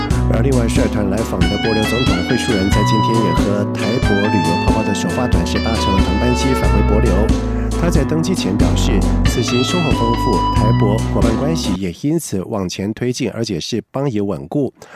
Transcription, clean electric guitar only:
0.11 0.48 E2 medium
0.11 0.49 B2 medium
0.53 0.74 E2 medium
0.53 0.74 B2 medium
0.77 1.14 E2 medium
0.77 1.14 B2 medium
1.18 1.39 E2 medium
1.18 1.39 B2 medium
1.42 1.79 E2 medium
1.42 1.79 C#3 medium
1.84 2.05 E2 medium
1.84 2.05 C#3 medium
2.07 2.44 E2 medium
2.07 2.45 D3 medium
2.48 2.69 E2 medium
2.48 2.69 D3 medium
2.71 3.09 B2 medium
2.71 3.09 F#3 medium
3.13 3.35 B2 medium
3.13 3.35 F#3 medium
3.37 3.75 B2 medium
3.37 3.75 F#3 medium
3.78 4.00 B2 medium
3.78 4.00 F#3 medium
4.02 4.40 B2 medium
4.02 4.40 G#3 medium
4.44 4.65 B2 medium
4.44 4.66 G#3 medium
4.67 5.05 B2 medium
4.67 5.05 A3 medium
5.09 5.31 B2 medium
5.09 5.31 A3 medium
5.33 5.71 B2 medium
5.33 5.71 F#3 medium
5.76 5.97 B2 medium
5.76 5.97 F#3 medium
5.99 6.36 B2 medium
5.99 6.36 F#3 medium
6.40 6.61 B2 medium
6.40 6.62 F#3 medium
6.64 7.01 B2 medium
6.64 7.02 G#3 medium
7.06 7.27 B2 medium
7.06 7.28 G#3 medium
7.30 7.67 B2 medium
7.30 7.67 A3 medium
7.72 7.93 B2 medium
7.72 7.93 A3 medium
7.96 8.33 E2 medium
7.96 8.33 B2 medium
8.37 8.58 E2 medium
8.37 8.59 B2 medium
8.62 8.98 E2 medium
8.62 8.99 B2 medium
9.03 9.24 E2 medium
9.03 9.24 B2 medium
9.26 9.63 E2 medium
9.26 9.64 C#3 medium
9.68 9.89 E2 medium
9.68 9.89 C#3 medium
9.91 10.28 E2 medium
9.91 10.29 D3 medium
10.33 10.54 E2 medium
10.33 10.55 D3 medium
10.56 10.94 E2 medium
10.56 10.94 B2 medium
10.98 11.19 E2 medium
10.98 11.20 B2 medium
11.21 11.59 E2 medium
11.21 11.59 B2 medium
11.63 11.76 E2 medium
11.63 11.76 B2 medium

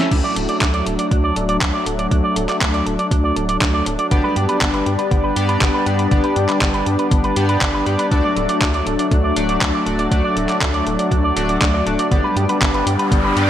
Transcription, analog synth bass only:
0.11 0.22 D2 loud
0.36 0.47 D1 loud
0.61 0.82 D2 medium
0.86 0.97 D1 medium
1.11 1.32 D2 medium
1.36 1.57 D1 medium
1.61 1.72 D2 medium
1.86 2.07 D1 medium
2.11 2.22 D2 loud
2.36 2.47 D1 loud
2.61 2.82 D2 medium
2.86 2.97 D1 medium
3.11 3.32 D2 medium
3.36 3.57 D1 medium
3.61 3.82 D2 medium
3.86 3.97 D1 medium
4.11 4.22 G1 medium
4.36 4.47 G2 loud
4.61 4.82 G1 medium
4.86 4.97 G2 medium
5.11 5.32 G1 medium
5.36 5.57 G2 medium
5.61 5.72 G1 medium
5.86 6.07 G2 medium
6.11 6.22 G1 loud
6.36 6.47 G2 loud
6.61 6.83 G1 medium
6.86 6.97 G2 medium
7.11 7.32 G1 medium
7.36 7.58 G2 medium
7.61 7.82 G1 medium
7.86 7.97 G2 medium
8.11 8.22 D2 loud
8.36 8.47 D1 loud
8.61 8.82 D2 medium
8.86 8.97 D1 medium
9.11 9.32 D2 medium
9.36 9.57 D1 medium
9.62 9.72 D2 medium
9.86 10.07 D1 medium
10.11 10.22 D2 loud
10.36 10.47 D1 loud
10.61 10.82 D2 medium
10.86 10.97 D1 medium
11.11 11.32 D2 medium
11.36 11.57 D1 loud
11.61 11.82 D2 medium
11.86 11.97 D1 medium
12.11 12.22 G1 loud
12.36 12.47 G2 loud
12.61 12.82 G1 medium
12.86 12.97 G2 medium
13.11 13.32 G1 medium
13.36 13.49 G2 medium

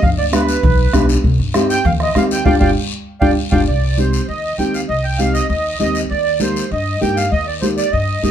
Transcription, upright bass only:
0.03 0.15 G1 medium
0.18 0.55 D2 medium
0.63 0.88 B1 loud
0.94 1.18 B1 loud
1.24 1.36 C2 medium
1.39 1.76 G2 medium
1.85 2.09 D#2 loud
2.15 2.40 D#2 medium
2.46 2.57 G1 medium
2.61 2.72 G1 medium
3.22 3.33 G1 medium
3.52 3.64 G1 medium
3.68 4.16 C2 medium
4.29 4.53 D#2 medium
4.58 4.83 D#2 medium
4.89 5.38 C2 medium
5.49 5.74 D#2 medium
5.80 6.04 D#2 medium
6.11 6.59 D#2 medium
6.71 6.96 G2 medium
7.02 7.26 G2 medium
7.32 7.81 D#2 medium
7.93 8.17 G2 medium
8.23 8.31 G2 medium

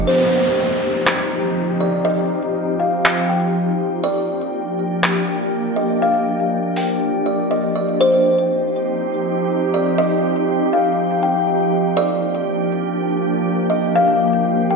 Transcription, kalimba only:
0.07 1.77 C5 medium
1.80 2.04 D5 medium
2.05 2.76 D#5 loud
2.80 3.26 F5 medium
3.29 4.00 G5 medium
4.04 5.73 D5 loud
5.76 6.00 D#5 medium
6.02 6.73 F5 medium
6.77 7.23 G5 medium
7.26 7.50 D5 medium
7.51 7.74 D#5 medium
7.75 7.99 D5 medium
8.01 9.70 C5 loud
9.74 9.98 D5 medium
9.98 10.69 D#5 loud
10.73 11.20 F5 medium
11.23 11.93 G5 medium
11.97 13.67 D5 loud
13.70 13.94 D#5 medium
13.96 14.66 F5 loud
14.71 14.76 G5 medium

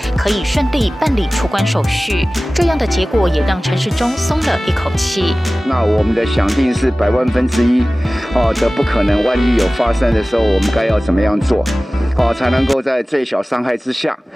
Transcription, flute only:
0.16 0.26 B5 medium
0.55 0.74 A5 medium
0.94 1.03 A5 medium
1.20 1.29 G5 medium
1.33 1.42 A5 medium
1.58 1.68 E5 medium
1.84 2.04 G5 loud
2.23 2.33 A5 medium
2.62 2.81 G5 medium
2.88 2.97 G5 medium
3.27 3.46 D5 medium

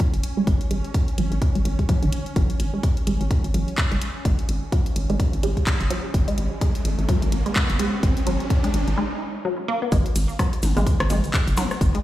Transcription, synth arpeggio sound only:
0.37 0.42 G#3 medium
0.71 0.75 G#3 medium
1.18 1.24 F#3 medium
1.55 1.60 G#3 medium
1.79 1.84 G#3 medium
1.89 1.95 F#3 loud
2.03 2.07 D#3 medium
2.36 2.43 F#3 medium
2.74 2.78 G#3 medium
3.07 3.11 G#3 medium
3.54 3.61 F#3 medium
3.92 3.96 G#3 medium
4.25 4.29 G#3 medium
4.72 4.79 F#3 medium
5.10 5.14 G#3 medium
5.43 5.47 G#3 medium
5.91 5.97 F#3 medium
6.28 6.32 G#3 medium
6.61 6.65 G#3 medium
7.09 7.15 F#3 medium
7.46 7.51 G#3 medium
7.79 7.83 G#3 medium
8.27 8.33 F#3 medium
8.64 8.69 G#3 medium
8.98 9.01 G#3 medium
9.45 9.54 F#3 medium
9.68 9.78 A#3 loud
9.82 9.85 B3 medium
9.92 9.96 G#3 medium
10.39 10.46 F#3 medium
10.77 10.81 G#3 medium
11.10 11.14 G#3 medium
11.57 11.64 F#3 medium
11.95 11.99 G#3 medium

